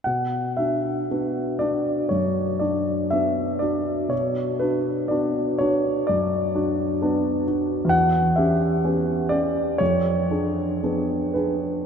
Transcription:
\new Staff \with { instrumentName = "Grand piano" } { \time 4/4 \key b \minor \tempo 4 = 60 << { fis''8 e''4 d''8 cis''8 d''8 e''8 d''8 | cis''8 b'8 d''8 cis''8 d''4. r8 | fis''8 e''4 d''8 cis''4. ces''8 | } \\ { b,8 <d' fis'>8 <b d' fis'>8 <d' fis'>8 fis,8 <d' fis'>8 <b d' fis'>8 <d' fis'>8 | b,8 <d' fis'>8 <b d' fis'>8 <d' fis'>8 fis,8 <d' fis'>8 <b d' fis'>8 <d' fis'>8 | e,8 <cis' g'>8 <b cis' g'>8 <cis' g'>8 f,8 <d' aes'>8 <ces' d' aes'>8 <d' aes'>8 | } >> }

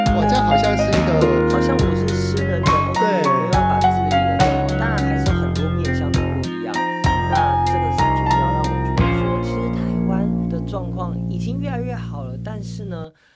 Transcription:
<<
  \new Staff \with { instrumentName = "Upright piano" } { \time 6/8 \key bes \minor \tempo 4. = 68 f''16 aes''8 f''8 ees''8. <f' bes'>4~ | <f' bes'>4 r8 <c''' des'''>8 bes''8 des'''8 | aes''8 ges''8 f''8 <des'' ges''>4. | r2 r8 bes''8 |
bes''8 <g'' aes''>4 bes''8 <a'' bes''>4 | r2. | r2. | }
  \new Staff \with { instrumentName = "Clean electric guitar" } { \time 6/8 \key bes \minor <aes c' ees'>8 aes8 c'8 ees'8 aes8 c'8 | ges8 ges8 des'8 ees'8 ges8 des'8 | ges8 ges8 des'8 ees'8 ges8 des'8 | f8 f8 c'8 ees'8 f8 c'8 |
f8 f8 c'8 ees'8 f8 c'8 | <bes, f bes des' f' c''>2.~ | <bes, f bes des' f' c''>2. | }
  \new Staff \with { instrumentName = "Picked electric bass" } { \clef bass \time 6/8 \key bes \minor aes,,4. ees,4. | ges,,4. ges,,8 r4 | ges,,4. des,4. | f,,4. f,,8 r4 |
f,,4. c,4. | bes,,2.~ | bes,,2. | }
  \new DrumStaff \with { instrumentName = "Drums" } \drummode { \time 6/8 <hh bd>8 hh8 hh8 <hh bd sn>8 hh8 hh8 | <hh bd>8 hh8 hh8 <hh bd sn>8 hh8 hh8 | <hh bd>8 hh8 hh8 <hh bd sn>8 hh8 hh8 | <hh bd>8 hh8 hh8 <hh bd>8 hh8 hh8 |
<hh bd>8 hh8 hh8 <hh bd>8 hh8 hh8 | <bd tomfh>4. r4. | r4. r4. | }
>>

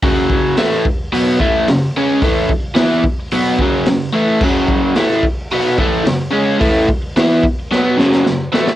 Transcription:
<<
  \new Staff \with { instrumentName = "Overdriven electric guitar" } { \clef bass \time 4/4 \key fis \minor \tempo 4 = 109 <fis, cis fis>4 <a, e a>8 r8 <b, fis b>8 <a, e a>8 <fis, cis>8 <cis gis cis'>8 | <a, e a>8 r8 <e b e'>8 r8 <b, fis b>8 <fis, cis fis>8 <fis, cis>8 <a, e a>8 | <fis, cis fis>4 <a, e a>8 r8 <b, fis b>8 <a, e a>8 <fis, cis>8 <cis gis cis'>8 | <a, e a>8 r8 <e b e'>8 r8 <b, fis b>8 <fis, cis fis>8 <fis, cis>8 <a, e a>8 | }
  \new DrumStaff \with { instrumentName = "Drums" } \drummode { \time 4/4 <hho bd>8 bd8 <hho sn>16 sn16 bd8 hho8 bd8 <hho sn>4 | <hho bd>8 bd8 <hho sn>16 sn16 bd8 hho8 bd8 <hho sn>4 | <cymc bd>8 bd8 <hho sn>16 sn16 bd8 hho8 bd8 <hho sn>4 | <hho bd>8 bd8 <hho sn>16 sn16 bd8 sn8 sn16 sn16 sn8 sn16 sn16 | }
>>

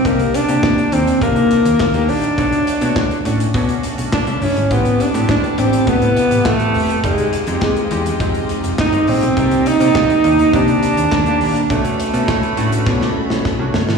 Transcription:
<<
  \new Staff \with { instrumentName = "String section" } { \time 4/4 \key c \lydian \tempo 4 = 103 r1 | r1 | <g' a' b' a''>1 | <aes f' ees'' g''>1 |
<ees c'' d'' bes''>1 | <a' b' cis'' b''>1 | }
  \new Staff \with { instrumentName = "Analog polysynth" } { \time 4/4 \key c \lydian <bes d' ees' g'>8 r16 <ees bes d' g'>8 r16 <bes d' ees' a'>8 <bes d' ees' f'>4 r16 <bes d' ees' g'>8 r16 | <a d' fis' cis''>8 r16 <a d' fis' cis''>8 r16 <a cis' d' fis'>8 <a cis' d' fis'>4 r16 <a cis' d' e'>8 r16 | <b c' e' g'>8 r16 <b c' e' g'>8 r16 <b c' e' g'>8 <c b e' g'>4 r16 <b c' e' g'>8 r16 | <aes c' ees' g'>8 r16 <aes c' ees' g'>8 r16 <aes c' ees' g'>8 <aes c' ees' g'>4 r16 <aes c' ees' g'>8 r16 |
<bes d' ees' g'>8 r16 <bes ees' g' d''>8 r16 <bes d' ees' g'>8 <ees bes d' g'>4 r16 <ees bes d' g'>8 r16 | <a cis' d' fis'>8 r16 <a cis' d' fis'>8 r16 <a cis' d' fis'>8 <a cis' d' fis'>4 r16 <a cis' d' fis'>8 r16 | }
  \new Staff \with { instrumentName = "Alto saxophone" } { \time 4/4 \key c \lydian bes8 d'4 c'8 bes4. d'8~ | d'4. r4. d'8 cis'8 | b8 d'8 d'8 c'8 b4 a4 | aes4 aes4. r8 ees'8 c'8~ |
c'8 ees'4. d'2 | a2. r4 | }
  \new Staff \with { instrumentName = "FM bass" } { \clef bass \time 4/4 \key c \lydian c,8 r16 c16 r8 ees,8 c8 r16 ees,16 ees,8 bes,,8 | b,,8 r16 b,16 r8 a,8 b,8 r16 b,,16 r16 c,16 g,,16 gis,,16 | a,,8 r16 a,16 r8 a,,8 a,8 r16 a,,16 a,,8 e,,8 | f,,8 r16 f,16 r8 e,8 f,8 r16 f,,16 r16 g,,16 bes,,16 b,,16 |
c,8 r16 c16 r8 ees,8 c8 r16 ees,16 ees,8 bes,,8 | b,,8 r16 b,16 r8 a,8 b,8 r16 b,,16 r16 c,16 g,,16 gis,,16 | }
  \new DrumStaff \with { instrumentName = "Drums" } \drummode { \time 4/4 <hh bd>16 hh16 hh16 hh16 <hc bd sn>16 hh16 hh16 hh16 <hh bd>16 hh16 hh16 hh16 <hc bd sn>16 hh16 hho16 hh16 | <hh bd>16 hh16 hh16 hh16 <hc bd sn>16 hh16 hh16 hh16 <hh bd>16 hh16 hh16 hh16 <hc bd sn>16 hh16 hho16 hh16 | <hh bd>16 hh16 hh16 hh16 <hc bd sn>16 hh16 hh16 hh16 <hh bd>16 hh16 hh16 hh16 <hc bd sn>16 hh16 hho16 hh16 | <hh bd>16 hh16 hh16 hh16 <hc bd sn>16 hh16 hh16 hh16 <hh bd>16 hh16 hh16 hh16 <hc bd sn>16 hh16 hho16 hh16 |
<hh bd>16 hh16 hh16 hh16 <hc bd sn>16 hh16 hh16 hh16 <hh bd>16 hh16 hh16 hh16 <hc bd sn>16 hh16 hho16 hh16 | <hh bd>16 hh16 hh16 hh16 <hc bd sn>16 hh16 hh16 hh16 <bd sn>16 sn8 sn16 <bd sn>8 sn16 sn16 | }
>>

